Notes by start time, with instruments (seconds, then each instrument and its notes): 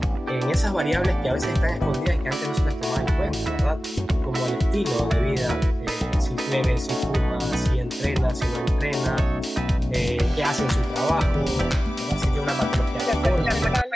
0.02 slap bass A1, tine electric piano B3 D4 E4 G4, muted clean electric guitar stroke, kick, closed hi-hat
0.15 muted clean electric guitar stroke
0.27 clean electric guitar G4 A4 D5
0.41 tine electric piano B3 D4 E4 G4, closed hi-hat
0.54 kick, closed hi-hat
0.67 closed hi-hat
0.79 tine electric piano B3 D4 E4 F#5
0.92 slap bass G1, closed hi-hat
1.04 slap bass A1, clean electric guitar G4 A4 D5, kick, closed hi-hat
1.30 slap bass D2, tine electric piano B3 D4 E4 G4
1.42 slap bass A2, tine electric piano B3 D4 E4 G4, clean electric guitar G4 A4 D5, closed hi-hat
1.56 kick, closed hi-hat
1.69 closed hi-hat
1.80 slap bass G1, tine electric piano B3 D4 E4 G4, muted clean electric guitar stroke
1.94 closed hi-hat
2.06 slap bass D2, tine electric piano C#4 E4 F#4, muted clean electric guitar stroke, kick, closed hi-hat
2.19 muted clean electric guitar stroke
2.31 clean electric guitar E4 F#4 D5, open hi-hat
2.45 tine electric piano A3 E4 F#4, closed hi-hat
2.57 kick, closed hi-hat
2.70 closed hi-hat
2.82 tine electric piano A3 E4 F#4, open hi-hat
2.96 slap bass A1, closed hi-hat
3.07 slap bass D2, clean electric guitar E4 F#4 A4, kick, closed hi-hat
3.33 slap bass A1, open hi-hat
3.46 slap bass D2, clean electric guitar E4 F#4 E5, closed hi-hat
3.59 kick, closed hi-hat
3.84 muted clean electric guitar stroke, open hi-hat
3.97 slap bass F#2, closed hi-hat
4.09 slap bass D2, tine electric piano A3 C#4 E4 F#4, muted clean electric guitar stroke, kick, closed hi-hat
4.22 muted clean electric guitar stroke
4.34 clean electric guitar E4 F#4 E5, open hi-hat
4.47 tine electric piano A3 C#4 E4 F#4, closed hi-hat
4.60 kick, closed hi-hat
4.74 closed hi-hat
4.84 tine electric piano A3 E4 F#4, open hi-hat
4.99 slap bass A1, closed hi-hat
5.11 slap bass D2, clean electric guitar E4 F#4 D5, kick, closed hi-hat
5.37 slap bass A1, open hi-hat
5.49 slap bass D2, clean electric guitar E4 F#4 B4, closed hi-hat
5.62 kick, closed hi-hat
5.87 clean electric guitar D#4 A4 B4, muted slap bass stroke, open hi-hat
6.01 slap bass B1, closed hi-hat
6.12 slap bass B1, tine electric piano A3 C#4 D#4 F#4, kick, closed hi-hat
6.26 muted clean electric guitar stroke
6.38 clean electric guitar D#4 A4 B4, open hi-hat
6.51 tine electric piano A3 C#4 D#4 F#4, closed hi-hat
6.64 kick, closed hi-hat
6.77 closed hi-hat
6.88 tine electric piano A3 C#4 D#4 F#4, open hi-hat
7.02 slap bass A1, closed hi-hat
7.14 slap bass B1, clean electric guitar D#4 A4 B4, kick, closed hi-hat
7.40 slap bass A1, open hi-hat
7.52 slap bass B1, clean electric guitar D#4 A4 B4, closed hi-hat
7.66 kick, closed hi-hat
7.91 muted clean electric guitar stroke, open hi-hat
8.04 slap bass D#2, closed hi-hat
8.16 slap bass B1, tine electric piano A3 C#4 D#4 F#4, muted clean electric guitar stroke, kick, closed hi-hat
8.29 muted clean electric guitar stroke, closed hi-hat
8.41 clean electric guitar D#4 A4 B4, kick, open hi-hat
8.55 tine electric piano A3 C#4 D#4 F#4, closed hi-hat
8.67 kick, closed hi-hat
8.81 closed hi-hat
8.92 tine electric piano A3 C#4 D#4 F#4, open hi-hat
9.05 slap bass A1, closed hi-hat
9.17 slap bass B1, clean electric guitar D#4 A4 C#5, kick, closed hi-hat
9.44 open hi-hat
9.56 slap bass B1, clean electric guitar D#4 A4 B4, closed hi-hat
9.69 kick, closed hi-hat
9.82 closed hi-hat
9.94 slap bass F#1, muted clean electric guitar stroke, open hi-hat
10.07 slap bass D#2, closed hi-hat
10.19 slap bass E1, string section G3 E5 B5 D6, tine electric piano B3 D4 G4 F#5, muted clean electric guitar stroke, kick, closed hi-hat, crash
10.32 muted clean electric guitar stroke
10.44 clean electric guitar E4 G4 D5, open hi-hat
10.58 tine electric piano B3 D4 G4 F#5, closed hi-hat, high conga
10.70 kick, clap, closed hi-hat
10.84 closed hi-hat
10.95 tine electric piano B3 D4 G4 F#5, open hi-hat
11.09 slap bass D2, closed hi-hat
11.20 slap bass E1, clean electric guitar E4 G4 D5, kick, closed hi-hat
11.34 low conga
11.47 slap bass D2, open hi-hat
11.59 slap bass E1, clean electric guitar E4 G4 D5, closed hi-hat
11.72 kick, clap, closed hi-hat
11.86 high conga
11.97 muted clean electric guitar stroke, open hi-hat
12.11 slap bass G1, closed hi-hat
12.22 slap bass E1, tine electric piano B3 D4 G4 F#5, muted clean electric guitar stroke, kick, closed hi-hat
12.35 muted clean electric guitar stroke
12.48 clean electric guitar E4 G4 E5, open hi-hat
12.61 tine electric piano B3 D4 G4 F#5, closed hi-hat, high conga
12.74 kick, clap, closed hi-hat
12.87 closed hi-hat
12.98 tine electric piano B3 D4 G4 F#5, open hi-hat
13.13 slap bass D2, closed hi-hat
13.24 slap bass E1, clean electric guitar E4 G4 D5, kick, closed hi-hat
13.38 low conga
13.50 slap bass D2, open hi-hat
13.62 slap bass E1, clean electric guitar E4 G4 D5, closed hi-hat
13.75 kick, clap, closed hi-hat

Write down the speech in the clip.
en esas variables que a veces están escondidas y que antes no se las tomaba en cuenta, ¿verdad? Como el estilo de vida, eh, si bebe, si fuma, si entrena, si no entrena, eh, qué hacen su trabajo, ¿verdad? Si tiene una patología de fondo,